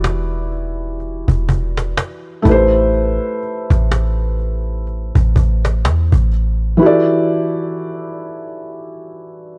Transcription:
Already playing: 808-style bass E1, felt piano E3 E4 F#4 G4 D5
0.04 cajon slap
0.52 cajon slap
1.00 cajon slap
1.28 808-style bass E1, cajon bass
1.49 cajon bass
1.77 cajon slap
1.97 cajon slap
2.42 808-style bass A1, felt piano A3 E4, cajon bass
2.47 felt piano G4 B4
2.51 felt piano C5
2.94 cajon slap
3.43 cajon slap
3.70 808-style bass A1, cajon bass, cajon slap
3.92 cajon slap
4.39 cajon slap
4.87 cajon slap
5.15 808-style bass A1, cajon bass
5.36 808-style bass A1, cajon bass
5.65 cajon slap
5.84 808-style bass E2, cajon slap
6.12 808-style bass A1, cajon bass
6.33 cajon slap
6.77 felt piano E3 E4 F#4
6.83 felt piano G4 A4 D5

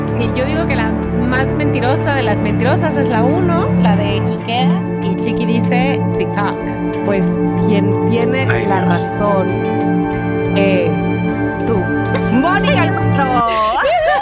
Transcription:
Already playing: synth drone D2 A2, ambient pad A2 F3 D4 A4, synth texture D4 D5
4.31 synth drone D2 A2, synth texture G4 G5

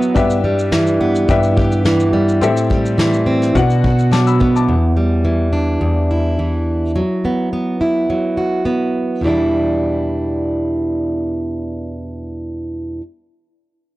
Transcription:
Already playing: upright piano F#3 E4 F#4 B4 E5 F#5 B5, steel-string acoustic guitar F#3 B3 E4 F#4
0.02 shaker
0.14 steel-string acoustic guitar G2, upright piano D4 G4 B4 E5, kick, shaker
0.30 shaker
0.44 steel-string acoustic guitar G3
0.59 shaker
0.72 steel-string acoustic guitar E3, snare, shaker
0.87 shaker
1.01 steel-string acoustic guitar B3
1.15 shaker
1.28 steel-string acoustic guitar G2, upright piano D4 G4 B4 E5, kick, shaker
1.43 shaker
1.57 steel-string acoustic guitar G4, kick
1.72 shaker
1.85 steel-string acoustic guitar E3, snare, shaker
2.00 shaker
2.13 steel-string acoustic guitar G3
2.29 shaker
2.41 steel-string acoustic guitar A2, upright piano C4 G4 A4 E5, shaker
2.57 shaker
2.70 steel-string acoustic guitar G3, kick
2.86 shaker
2.98 steel-string acoustic guitar E3, snare, shaker
3.13 shaker
3.26 steel-string acoustic guitar C4
3.42 snare, shaker
3.55 steel-string acoustic guitar B2, upright piano D4 F#4 B4 F#5, kick, shaker
3.70 shaker
3.84 steel-string acoustic guitar F#4, kick
3.99 shaker
4.11 steel-string acoustic guitar F#3, upright piano A5 D6, snare, shaker
4.27 upright piano B5 E6, shaker
4.40 steel-string acoustic guitar B3, kick
4.56 upright piano A5 D6, shaker
4.69 steel-string acoustic guitar E2
4.97 steel-string acoustic guitar G3
5.25 steel-string acoustic guitar E3
5.53 steel-string acoustic guitar D4
5.81 steel-string acoustic guitar E2
6.11 steel-string acoustic guitar E4
6.39 steel-string acoustic guitar E3
6.96 steel-string acoustic guitar F#3
7.25 steel-string acoustic guitar B3
7.53 steel-string acoustic guitar B3
7.81 steel-string acoustic guitar E4
8.10 steel-string acoustic guitar F#3
8.37 steel-string acoustic guitar F#4
8.65 steel-string acoustic guitar B3
9.21 steel-string acoustic guitar E2 B2 E3
9.26 steel-string acoustic guitar G3 D4 E4

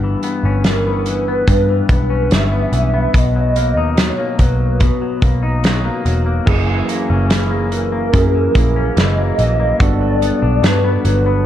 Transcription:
Already playing: picked electric bass G1, clean electric guitar G2 B3
0.04 clean electric guitar E3
0.23 clean electric guitar B3, closed hi-hat
0.43 picked electric bass G1, clean electric guitar C#4
0.64 clean electric guitar E3, soft synth lead A#4, snare, closed hi-hat
0.87 clean electric guitar B3
1.06 clean electric guitar E3, soft synth lead B4, closed hi-hat
1.28 clean electric guitar B3
1.47 picked electric bass G2, clean electric guitar G2, kick, closed hi-hat
1.69 clean electric guitar E3
1.89 picked electric bass B1, clean electric guitar B3, kick, closed hi-hat
2.10 clean electric guitar C#4
2.31 picked electric bass G1, clean electric guitar E3, soft synth lead E5, snare, closed hi-hat
2.52 clean electric guitar B3
2.72 picked electric bass B1, clean electric guitar E3, closed hi-hat
2.94 clean electric guitar B3
3.14 picked electric bass B1, clean electric guitar B2, soft synth lead D#5, kick, closed hi-hat
3.36 clean electric guitar F#3
3.56 clean electric guitar A#3, closed hi-hat
3.77 picked electric bass D#2, clean electric guitar D#4
3.97 clean electric guitar F#3, soft synth lead C#5, snare, closed hi-hat
4.18 clean electric guitar A#3
4.39 picked electric bass B1, clean electric guitar F#3, soft synth lead B4, kick, closed hi-hat
4.80 clean electric guitar B2, kick, closed hi-hat
5.01 clean electric guitar F#3
5.22 picked electric bass B1, clean electric guitar A#3, kick, closed hi-hat
5.43 clean electric guitar D#4
5.64 clean electric guitar F#3, snare, closed hi-hat
5.85 clean electric guitar A#3
6.05 picked electric bass E1, clean electric guitar F#3, closed hi-hat
6.26 clean electric guitar A#3
6.46 picked electric bass F#1, clean electric guitar F#2, synth keys A#3 C#4 E4 G#4, kick, crash
6.68 clean electric guitar E3
6.88 clean electric guitar A#3, closed hi-hat
7.10 picked electric bass F#1, clean electric guitar C#4
7.29 clean electric guitar E3, soft synth lead G#4, snare, closed hi-hat
7.51 clean electric guitar A#3
7.72 clean electric guitar E3, soft synth lead A#4, closed hi-hat
7.92 clean electric guitar A#3
8.13 clean electric guitar F#2, picked electric bass F#2, synth keys A#3 C#4 E4 G#4, kick, closed hi-hat
8.34 clean electric guitar E3
8.55 picked electric bass A#1, synth keys A#3 C#4 E4 G#4, clean electric guitar A#3, kick, closed hi-hat
8.76 clean electric guitar C#4
8.96 picked electric bass F#1, clean electric guitar E3, soft synth lead D#5, snare, closed hi-hat
9.18 clean electric guitar A#3
9.39 picked electric bass A#1, clean electric guitar E3, closed hi-hat
9.60 clean electric guitar A#3
9.79 picked electric bass G1, clean electric guitar G2, synth keys B3 D4 F#4 A4, soft synth lead D5, kick, closed hi-hat
10.01 clean electric guitar F#3
10.22 clean electric guitar B3, closed hi-hat
10.42 picked electric bass B1, clean electric guitar D4
10.63 picked electric bass G2, clean electric guitar F#3, soft synth lead B4, snare, closed hi-hat
10.84 clean electric guitar B3
11.05 picked electric bass G1, clean electric guitar F#3, soft synth lead B4, closed hi-hat
11.26 clean electric guitar B3

